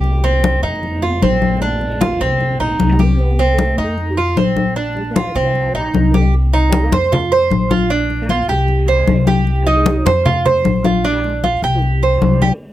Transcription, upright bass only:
\new Staff \with { instrumentName = "Upright bass" } { \clef bass \time 4/4 \key c \minor \tempo 4 = 153 c,4. f,4. bes,,4~ | bes,,4. c,4 bes,,8 c,4~ | c,4. f,4. bes,,4~ | bes,,4. c,4 bes,,8 c,4~ |
c,4. f,4. bes,,4~ | bes,,4. c,4. c,4~ | c,4. f,4. bes,,4~ | bes,,4. c,4. c,4 | }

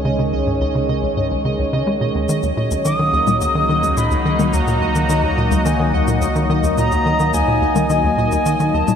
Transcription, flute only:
\new Staff \with { instrumentName = "Flute" } { \time 4/4 \key dis \phrygian \tempo 4 = 107 r1 | r4 dis'''4 dis'''4 b''4 | ais''2 gis''8 fis''4 r8 | ais''4 gis''4 gis''4. a''8 | }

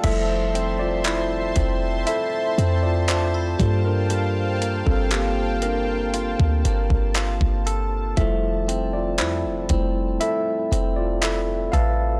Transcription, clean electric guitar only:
\new Staff \with { instrumentName = "Clean electric guitar" } { \time 4/4 \key f \major \tempo 4 = 59 f8 c'8 e'8 c'8 e'8 c'8 d'16 e'16 g8 | g8 bes8 f'8 bes8 f'8 bes8 f'8 a'8 | f8 c'8 e'8 c'8 e'8 c'8 e'8 a'8 | }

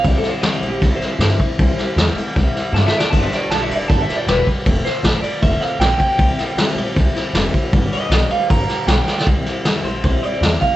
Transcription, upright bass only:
\new Staff \with { instrumentName = "Upright bass" } { \clef bass \time 4/4 \key c \major \tempo 4 = 156 c,8 r8 e,8 bes,,8 c,8 r8 g,8 r8 | c,8 r8 e,8 r8 c,8 r8 g,8 r8 | g,,8 r8 b,,8 f,,8 g,,8 r8 e,,8 r8 | f,,8 r8 a,,8 r8 f,,8 r8 bes,,8 r8 |
c,8 r8 e,8 bes,,8 c,8 r8 f,,8 r8 | g,,8 r8 b,,8 r8 g,,8 r8 b,,8 r8 | c,8 r8 e,8 bes,,8 c,8 r8 e,8 r8 | }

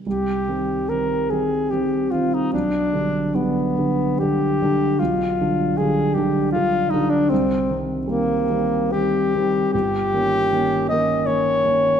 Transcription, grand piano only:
\new Staff \with { instrumentName = "Grand piano" } { \clef bass \time 3/4 \key c \minor \tempo 4 = 76 c,8 <ees g c'>8 <ees g c'>8 <ees g c'>8 <ees g c'>8 <ees g c'>8 | b,,8 <d g d'>8 <d g d'>8 <d g d'>8 <d g d'>8 <d g d'>8 | b,,8 <d g d'>8 <d g d'>8 <d g d'>8 <d g d'>8 <d g d'>8 | c,8 <ees g c'>8 <ees g c'>8 <ees g c'>8 <ees g c'>8 <ees g c'>8 |
\key dis \phrygian g,,8 <dis ais cis'>8 <dis ais cis'>8 <dis ais cis'>8 <dis ais cis'>8 <dis ais cis'>8 | }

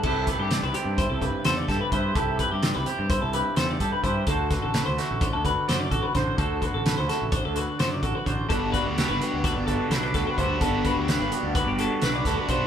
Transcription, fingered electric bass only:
\new Staff \with { instrumentName = "Fingered electric bass" } { \clef bass \time 9/8 \key c \lydian \tempo 4. = 85 c,8. g,8 c,16 r16 g,8 c,8 r16 e,8 g,16 r16 g,8 | c,8. g,8 c,16 r16 g,8 c,8 r16 e,8 g,16 r16 g,8 | d,8. a,,8 d,16 r16 a,,8 d,8 r16 fis,8 a,,16 r16 a,,8 | d,8. a,,8 d,16 r16 a,,8 d,8 r16 fis,8 a,,16 r16 a,,8 |
g,,8. d,8 g,,16 r16 d,8 g,,8 r16 b,,8 d,16 r16 d,8 | g,,8. d,8 g,,16 r16 d,8 g,,8 r16 b,,8 d,16 r16 b,,8 | }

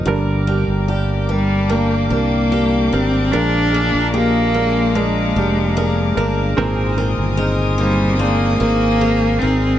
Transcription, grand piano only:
<<
  \new Staff \with { instrumentName = "Grand piano" } { \time 4/4 \key g \phrygian \tempo 4 = 74 <g d' bes'>8 <g d' g'>8 <g d' g'>8 <g d' bes'>8 <g d' bes'>8 <g d' bes'>8 <g d' bes'>8 <g d' bes'>8 | <aes d' bes'>8 <aes d' aes'>8 <aes d' g'>8 <aes d' bes'>8 <aes d' bes'>8 <aes d' g'>8 <aes d' bes'>8 <aes d' bes'>8 | <aes c' bes'>8 <aes c' bes'>8 <aes c' ees'>8 <bes c' c''>8 <aes c' d'>8 <aes c' bes'>8 <aes c' aes'>8 <aes c' bes'>8 | }
  \new Staff \with { instrumentName = "Grand piano" } { \clef bass \time 4/4 \key g \phrygian <g, d>4. r2 r8 | <bes, f>4. r2 r8 | <bes, ees>4. r2 r8 | }
>>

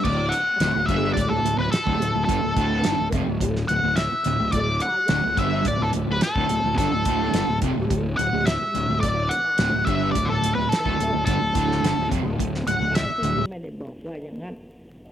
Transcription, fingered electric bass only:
\new Staff \with { instrumentName = "Fingered electric bass" } { \clef bass \time 4/4 \key d \major \tempo 4 = 107 d,,8 r8 d,,16 d,,16 g,,8 d,,16 d,,16 d,,16 d,,16 r16 d,,16 d,,16 d,,16 | g,,16 d,,16 d,,8 g,,16 d,,16 f,,16 d,,16 d,,8 d,,16 d,,8 r16 d,,16 d,,16 | d,,8 r8 d,,16 d,,16 g,,8 d,,16 d,,16 d,,16 d,,16 r16 d,,16 d,,16 d,,16 | g,,16 d,,16 d,,8 g,,16 d,,16 f,,16 d,,16 d,,8 d,,16 d,,8 r16 d,,16 d,,16 |
d,,8 r8 d,,16 d,,16 g,,8 d,,16 d,,16 d,,16 d,,16 r16 d,,16 d,,16 d,,16 | g,,16 d,,16 d,,8 g,,16 d,,16 f,,16 d,,16 d,,8 d,,16 d,,8 r16 d,,16 d,,16 | }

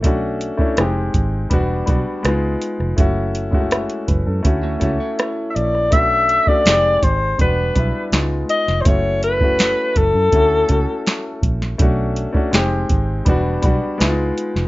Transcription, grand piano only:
\new Staff \with { instrumentName = "Grand piano" } { \time 4/4 \key b \minor \tempo 4 = 82 << { r1 | r4 e''8 b'16 <cis' a'>8 r4. r16 | r1 | r1 |
r1 | } \\ { <a cis' d' fis'>8. <a cis' d' e'>16 <aes c' ees' g'>8. r16 <g b d' fis'>8 <g b d' fis'>8 <gis b dis' eis'>8. r16 | <a cis' e' fis'>8. <gis a cis' e' fis'>4~ <gis a cis' e' fis'>16 <a cis' e' fis'>8 <a cis' e' fis'>4~ <a cis' e' fis'>16 r16 | <a cis' d' fis'>8. <a cis' d' fis'>16 <aes c' ees' g'>8. r16 <g b d' fis'>8 <g b d' e'>8 <gis b dis' eis'>8. r16 | <a cis' e' fis'>8. <a cis' e' fis'>4~ <a cis' e' fis'>16 <a cis' e' fis'>8 <a cis' e' fis'>4~ <a cis' e' fis'>16 r16 |
<a cis' d' fis'>8. <a cis' d' fis'>16 <aes c' ees' g'>8. r16 <g b d' fis'>8 <g b d' fis'>8 <gis b dis' e' eis'>8. r16 | } >> }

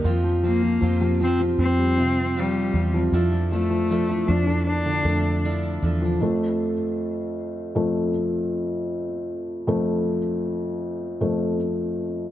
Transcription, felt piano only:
\new Staff \with { instrumentName = "Felt piano" } { \clef bass \time 4/4 \key f \major \tempo 4 = 78 f'16 f16 f16 f16 f16 f16 f16 f16 c'16 g16 c4~ c16 f16 | f'16 f16 f16 f16 f16 f16 f16 f16 d'16 d16 a4~ a16 f16 | <f, f a>8. r4 r16 <f, f a>8 r4. | r8 <f, f a>8. r4 r16 <f, f a>8 r4 | }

